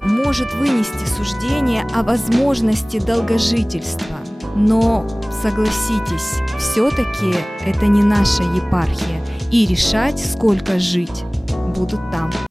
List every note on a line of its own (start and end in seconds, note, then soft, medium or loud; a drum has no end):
0.00 4.79 D3 medium
0.00 0.61 E3 medium
0.00 1.32 G3 medium
0.00 0.62 A3 medium
0.00 1.32 B3 medium
0.00 0.63 D4 medium
0.00 1.32 E4 medium
0.00 0.63 F#4 medium
0.00 0.71 D5 loud
0.08 maracas soft
0.24 0.48 E1 medium
0.24 kick medium
0.24 closed hi-hat medium
0.49 0.65 E2 medium
0.49 closed hi-hat soft
0.49 maracas soft
0.66 1.48 E3 soft
0.66 1.49 A3 soft
0.66 0.88 B3 medium
0.66 0.89 D4 medium
0.66 1.50 D4 soft
0.66 1.50 F#4 medium
0.66 0.89 G4 medium
0.66 1.09 A4 medium
0.66 0.89 B4 medium
0.66 finger snap medium
0.66 snare loud
0.66 closed hi-hat medium
0.66 maracas medium
0.92 1.06 C#2 medium
0.92 maracas soft
1.07 1.45 A#1 medium
1.07 kick medium
1.07 closed hi-hat medium
1.11 2.30 B4 medium
1.34 maracas soft
1.48 2.70 B1 loud
1.48 3.12 E3 medium
1.48 3.14 A3 medium
1.48 3.13 A3 medium
1.48 4.79 B3 medium
1.48 3.14 D4 medium
1.48 3.14 F#4 medium
1.48 kick loud
1.48 closed hi-hat medium
1.48 maracas medium
1.53 3.14 F#4 medium
1.75 maracas soft
1.89 closed hi-hat medium
2.15 closed hi-hat soft
2.15 maracas soft
2.32 finger snap medium
2.32 snare loud
2.32 closed hi-hat medium
2.32 maracas medium
2.59 maracas soft
2.72 2.85 A1 soft
2.72 kick medium
2.72 closed hi-hat medium
2.72 maracas soft
2.99 3.14 A1 medium
2.99 kick medium
2.99 maracas soft
3.14 3.54 E2 loud
3.14 4.79 F#3 medium
3.14 4.81 G#3 medium
3.14 3.42 G#3 medium
3.14 4.80 B3 medium
3.14 3.42 D4 medium
3.14 11.45 E4 medium
3.14 3.42 E4 medium
3.14 4.80 E4 medium
3.14 3.42 B4 medium
3.14 closed hi-hat medium
3.14 maracas medium
3.20 4.81 G#4 medium
3.41 maracas soft
3.57 3.69 E2 soft
3.57 kick medium
3.57 closed hi-hat medium
3.82 3.98 E2 medium
3.82 closed hi-hat soft
3.82 maracas soft
3.99 finger snap medium
3.99 snare loud
3.99 closed hi-hat medium
3.99 maracas medium
4.25 maracas soft
4.40 4.79 G#1 medium
4.40 4.59 G#3 medium
4.40 4.59 D4 medium
4.40 4.59 E4 medium
4.40 4.59 B4 medium
4.40 closed hi-hat medium
4.67 maracas soft
4.81 6.04 A1 loud
4.81 8.12 C3 medium
4.81 8.12 E3 medium
4.81 8.12 G3 medium
4.81 8.12 A3 medium
4.81 8.13 D4 medium
4.81 kick loud
4.81 closed hi-hat medium
4.81 maracas medium
4.86 8.14 G4 medium
5.08 maracas soft
5.22 5.28 C5 medium
5.22 closed hi-hat medium
5.27 6.13 B4 medium
5.48 closed hi-hat soft
5.48 maracas soft
5.65 finger snap medium
5.65 snare loud
5.65 closed hi-hat medium
5.65 maracas medium
5.92 maracas soft
6.06 6.18 C2 soft
6.06 kick medium
6.06 snare soft
6.06 closed hi-hat medium
6.06 maracas soft
6.11 6.54 C5 medium
6.33 6.71 C2 medium
6.33 kick medium
6.33 maracas soft
6.48 6.75 C4 medium
6.48 6.75 E4 medium
6.48 6.75 G4 medium
6.48 closed hi-hat medium
6.48 maracas medium
6.52 6.76 C5 medium
6.52 7.38 D5 loud
6.74 maracas soft
6.90 7.15 A1 medium
6.90 kick medium
6.90 closed hi-hat medium
7.15 7.32 A2 medium
7.15 closed hi-hat soft
7.15 maracas soft
7.32 7.55 C4 medium
7.32 7.55 E4 medium
7.32 7.55 G4 medium
7.32 7.56 C5 medium
7.32 finger snap medium
7.32 snare loud
7.32 closed hi-hat medium
7.32 maracas medium
7.36 7.76 A4 medium
7.58 7.76 E2 medium
7.58 maracas soft
7.74 8.12 C2 medium
7.74 8.97 B4 medium
7.74 kick medium
7.74 closed hi-hat medium
8.00 maracas soft
8.15 9.37 C#2 loud
8.15 11.46 C#3 medium
8.15 9.65 E3 medium
8.15 9.79 F#3 medium
8.15 9.65 B3 medium
8.15 9.80 B3 medium
8.15 9.80 E4 medium
8.15 kick loud
8.15 closed hi-hat medium
8.15 maracas medium
8.20 9.81 A4 medium
8.42 maracas soft
8.56 closed hi-hat medium
8.82 kick medium
8.82 closed hi-hat soft
8.82 maracas soft
8.99 finger snap medium
8.99 snare loud
8.99 closed hi-hat medium
8.99 maracas medium
9.25 maracas soft
9.40 9.52 B1 soft
9.40 kick medium
9.40 closed hi-hat medium
9.40 maracas medium
9.64 9.81 B1 medium
9.64 kick medium
9.64 closed hi-hat soft
9.64 maracas soft
9.81 10.21 F#1 loud
9.81 11.47 F#3 medium
9.81 11.46 F#3 medium
9.81 10.08 F#3 medium
9.81 11.47 A#3 medium
9.81 11.46 A#3 medium
9.81 10.08 C#4 medium
9.81 11.47 C#4 medium
9.81 10.09 E4 medium
9.81 10.09 A#4 medium
9.81 closed hi-hat medium
9.81 maracas medium
9.86 11.47 E4 medium
10.08 maracas soft
10.23 10.35 F#1 soft
10.23 kick medium
10.23 closed hi-hat medium
10.48 10.65 F#1 medium
10.48 snare soft
10.48 closed hi-hat soft
10.48 maracas soft
10.66 finger snap medium
10.66 snare loud
10.66 closed hi-hat medium
10.66 maracas medium
10.92 maracas soft
11.07 11.45 A#1 medium
11.07 11.25 F#3 medium
11.07 11.25 C#4 medium
11.07 11.26 E4 medium
11.07 11.26 A#4 medium
11.07 closed hi-hat medium
11.33 kick medium
11.33 closed hi-hat soft
11.33 maracas soft
11.48 12.47 B1 loud
11.48 12.47 D3 medium
11.48 12.47 E3 medium
11.48 12.47 A3 medium
11.48 12.47 B3 medium
11.48 12.47 D4 medium
11.48 12.47 F#4 medium
11.48 kick loud
11.48 closed hi-hat medium
11.48 maracas medium
11.53 12.47 F#4 medium
11.75 maracas soft
11.89 closed hi-hat medium
11.94 12.47 B4 medium
12.15 closed hi-hat soft
12.15 maracas soft
12.32 finger snap medium
12.32 snare loud
12.32 closed hi-hat medium
12.32 maracas medium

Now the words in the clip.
может вынести суждение о возможности долгожительства. Но согласитесь, все-таки это не наша епархия, и решать, сколько жить, будут там,